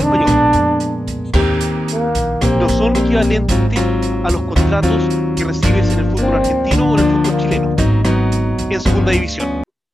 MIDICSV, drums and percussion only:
0, 0, Header, 1, 2, 480
1, 0, Start_track
1, 0, Key_signature, -3, "major"
1, 0, Tempo, 537153
1, 1198, Time_signature, 4, 2, 24, 8
1, 8611, End_track
2, 0, Start_track
2, 0, Title_t, "Drums"
2, 0, Note_on_c, 9, 42, 38
2, 1, Note_on_c, 9, 36, 24
2, 89, Note_off_c, 9, 42, 0
2, 90, Note_off_c, 9, 36, 0
2, 241, Note_on_c, 9, 36, 55
2, 243, Note_on_c, 9, 37, 55
2, 243, Note_on_c, 9, 42, 51
2, 330, Note_off_c, 9, 36, 0
2, 332, Note_off_c, 9, 37, 0
2, 332, Note_off_c, 9, 42, 0
2, 474, Note_on_c, 9, 42, 41
2, 564, Note_off_c, 9, 42, 0
2, 716, Note_on_c, 9, 42, 39
2, 805, Note_off_c, 9, 42, 0
2, 958, Note_on_c, 9, 36, 23
2, 961, Note_on_c, 9, 42, 39
2, 1047, Note_off_c, 9, 36, 0
2, 1051, Note_off_c, 9, 42, 0
2, 1194, Note_on_c, 9, 37, 61
2, 1194, Note_on_c, 9, 49, 62
2, 1197, Note_on_c, 9, 36, 62
2, 1283, Note_off_c, 9, 37, 0
2, 1283, Note_off_c, 9, 49, 0
2, 1286, Note_off_c, 9, 36, 0
2, 1435, Note_on_c, 9, 42, 45
2, 1524, Note_off_c, 9, 42, 0
2, 1682, Note_on_c, 9, 42, 41
2, 1772, Note_off_c, 9, 42, 0
2, 1917, Note_on_c, 9, 36, 23
2, 1920, Note_on_c, 9, 42, 44
2, 2006, Note_off_c, 9, 36, 0
2, 2010, Note_off_c, 9, 42, 0
2, 2156, Note_on_c, 9, 36, 53
2, 2158, Note_on_c, 9, 37, 58
2, 2158, Note_on_c, 9, 42, 55
2, 2245, Note_off_c, 9, 36, 0
2, 2247, Note_off_c, 9, 37, 0
2, 2247, Note_off_c, 9, 42, 0
2, 2398, Note_on_c, 9, 42, 42
2, 2487, Note_off_c, 9, 42, 0
2, 2636, Note_on_c, 9, 37, 52
2, 2636, Note_on_c, 9, 42, 36
2, 2725, Note_off_c, 9, 37, 0
2, 2725, Note_off_c, 9, 42, 0
2, 2874, Note_on_c, 9, 36, 22
2, 2880, Note_on_c, 9, 42, 35
2, 2963, Note_off_c, 9, 36, 0
2, 2969, Note_off_c, 9, 42, 0
2, 3114, Note_on_c, 9, 36, 60
2, 3116, Note_on_c, 9, 42, 59
2, 3203, Note_off_c, 9, 36, 0
2, 3205, Note_off_c, 9, 42, 0
2, 3359, Note_on_c, 9, 37, 56
2, 3359, Note_on_c, 9, 42, 42
2, 3448, Note_off_c, 9, 37, 0
2, 3448, Note_off_c, 9, 42, 0
2, 3596, Note_on_c, 9, 42, 38
2, 3686, Note_off_c, 9, 42, 0
2, 3832, Note_on_c, 9, 36, 25
2, 3834, Note_on_c, 9, 42, 46
2, 3922, Note_off_c, 9, 36, 0
2, 3924, Note_off_c, 9, 42, 0
2, 4074, Note_on_c, 9, 36, 57
2, 4077, Note_on_c, 9, 37, 59
2, 4077, Note_on_c, 9, 42, 53
2, 4164, Note_off_c, 9, 36, 0
2, 4166, Note_off_c, 9, 37, 0
2, 4166, Note_off_c, 9, 42, 0
2, 4317, Note_on_c, 9, 42, 41
2, 4406, Note_off_c, 9, 42, 0
2, 4561, Note_on_c, 9, 42, 36
2, 4650, Note_off_c, 9, 42, 0
2, 4795, Note_on_c, 9, 36, 21
2, 4798, Note_on_c, 9, 42, 42
2, 4884, Note_off_c, 9, 36, 0
2, 4888, Note_off_c, 9, 42, 0
2, 5027, Note_on_c, 9, 37, 55
2, 5027, Note_on_c, 9, 42, 67
2, 5034, Note_on_c, 9, 36, 62
2, 5117, Note_off_c, 9, 37, 0
2, 5117, Note_off_c, 9, 42, 0
2, 5123, Note_off_c, 9, 36, 0
2, 5270, Note_on_c, 9, 42, 42
2, 5360, Note_off_c, 9, 42, 0
2, 5513, Note_on_c, 9, 42, 46
2, 5602, Note_off_c, 9, 42, 0
2, 5755, Note_on_c, 9, 36, 24
2, 5755, Note_on_c, 9, 42, 46
2, 5845, Note_off_c, 9, 36, 0
2, 5845, Note_off_c, 9, 42, 0
2, 5996, Note_on_c, 9, 36, 50
2, 5997, Note_on_c, 9, 37, 61
2, 5997, Note_on_c, 9, 42, 54
2, 6085, Note_off_c, 9, 36, 0
2, 6086, Note_off_c, 9, 37, 0
2, 6086, Note_off_c, 9, 42, 0
2, 6233, Note_on_c, 9, 42, 42
2, 6322, Note_off_c, 9, 42, 0
2, 6473, Note_on_c, 9, 37, 55
2, 6473, Note_on_c, 9, 42, 39
2, 6562, Note_off_c, 9, 37, 0
2, 6562, Note_off_c, 9, 42, 0
2, 6712, Note_on_c, 9, 36, 23
2, 6713, Note_on_c, 9, 42, 34
2, 6802, Note_off_c, 9, 36, 0
2, 6802, Note_off_c, 9, 42, 0
2, 6952, Note_on_c, 9, 42, 59
2, 6953, Note_on_c, 9, 36, 60
2, 7042, Note_off_c, 9, 42, 0
2, 7043, Note_off_c, 9, 36, 0
2, 7190, Note_on_c, 9, 37, 54
2, 7190, Note_on_c, 9, 42, 37
2, 7279, Note_off_c, 9, 37, 0
2, 7279, Note_off_c, 9, 42, 0
2, 7435, Note_on_c, 9, 42, 39
2, 7524, Note_off_c, 9, 42, 0
2, 7672, Note_on_c, 9, 36, 25
2, 7672, Note_on_c, 9, 42, 42
2, 7761, Note_off_c, 9, 42, 0
2, 7762, Note_off_c, 9, 36, 0
2, 7913, Note_on_c, 9, 36, 51
2, 7916, Note_on_c, 9, 37, 60
2, 7916, Note_on_c, 9, 42, 52
2, 8002, Note_off_c, 9, 36, 0
2, 8006, Note_off_c, 9, 37, 0
2, 8006, Note_off_c, 9, 42, 0
2, 8156, Note_on_c, 9, 42, 40
2, 8245, Note_off_c, 9, 42, 0
2, 8397, Note_on_c, 9, 42, 33
2, 8486, Note_off_c, 9, 42, 0
2, 8611, End_track
0, 0, End_of_file